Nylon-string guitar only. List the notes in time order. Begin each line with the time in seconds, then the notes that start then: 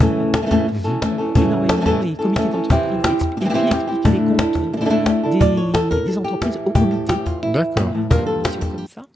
0.00 A2 C#3 E3 A3 C#4 A4
0.34 E3 A3 C#4 A4
0.41 C#3 E3 A3 C#4 A4
0.46 C#3 E3 A3 C#4 A4
0.51 A2 C#3 E3 A3 C#4 A4
0.68 muted nylon-string guitar stroke
0.84 E3 A3 C#4 A4
1.02 E3 A3 C#4 A4
1.18 E3 A3 C#4 A4
1.35 A2 C#3 E3 A3 C#4 A4
1.68 E3 A3 C#4 A4
1.76 C#3 E3 A3 C#4 A4
1.80 C#3 E3 A3 C#4 A4
1.85 A2 C#3 E3 A3 C#4 A4
2.02 muted nylon-string guitar stroke
2.19 E3 A3 C#4 A4
2.36 E3 A3 C#4 A4
2.53 E3 A3 C#4 A4
2.70 C3 E3 C4 E4 G4
3.04 C4 E4 G4
3.37 E3 C4, muted nylon-string guitar stroke
3.41 E3 E4 G4
3.45 C4 E4 G4
3.50 E3 C4 E4 G4
3.54 C3 E3 C4 E4 G4
3.70 E3 C4 E4 G4
3.87 C4 E4 G4
4.05 A2 D3 A3 D4 E4 A4
4.39 A3 D4 E4 A4
4.73 D4 A4, muted nylon-string guitar stroke
4.81 D3 A3 D4 E4 A4
4.85 A2 D3 A3 D4 E4 A4
4.90 D3 A3 D4 E4 A4
5.06 A3 D4 E4 A4
5.23 A3 D4 E4 A4
5.40 A2 D5
5.57 C#5
5.74 A4
5.91 A#4
6.07 A4
6.24 G4
6.42 E3
6.75 A2 G4
6.92 A4
7.09 G4
7.26 F4
7.43 E4
7.78 A#2
7.95 A2
8.10 G2 G3 A#3 F4 A#4
8.26 A4
8.44 G4
8.61 A4
8.78 G4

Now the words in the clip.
ans, 20 ans Mhm. euh, énormément et comité d'entreprise et puis expliquer les comptes euh, des, des entreprises au comité, D'accord. hein, faire des missions comme ça.